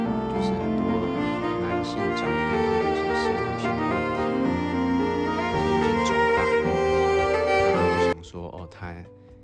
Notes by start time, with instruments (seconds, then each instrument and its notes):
0.05 grand piano C2, cello A3, violin A4
0.33 cello G3, grand piano A3 F4
0.60 cello A3, grand piano D#4 F4, violin F4
0.76 cello C4
0.88 grand piano A3 F4, cello A#3
1.02 cello C4
1.15 grand piano A#1, cello D4
1.42 grand piano A#3 F4, cello D#4
1.70 grand piano D4 F4, cello F4
1.97 grand piano A#3 F4, cello G4
2.11 cello F4
2.24 grand piano D#2, violin G4, cello A#4
2.52 grand piano A#3 G4, cello A4
2.80 grand piano D#4 G4, cello G4
3.08 grand piano A#3 G4, cello A#4
3.24 cello A4
3.36 grand piano A#2, cello G4
3.63 grand piano A#3 G4, cello F4
3.78 cello D#4
3.90 grand piano D#4 G4, cello F4, violin C5
4.18 grand piano A#3 G4, cello D#4
4.31 cello C4
4.45 grand piano F2, cello D4, violin A#4
4.72 grand piano A#3 A#4, cello C4
4.99 cello D4, grand piano G#4 A#4
5.26 grand piano A#3 A#4, cello D#4
5.41 cello F4
5.53 grand piano D#2, cello G4
5.81 grand piano A#3 A#4, cello A4
5.96 cello C5
6.09 grand piano G4 A#4, cello A#4
6.37 grand piano A#3 A#4, cello C5
6.52 cello A#4
6.65 grand piano E2, cello G4, violin C5
6.92 grand piano C4 A#4
7.19 grand piano G4 A#4, violin D5
7.34 cello A4
7.46 grand piano C4 A#4, cello G4
7.74 grand piano F2, cello A4, violin C5
8.01 grand piano C4 A4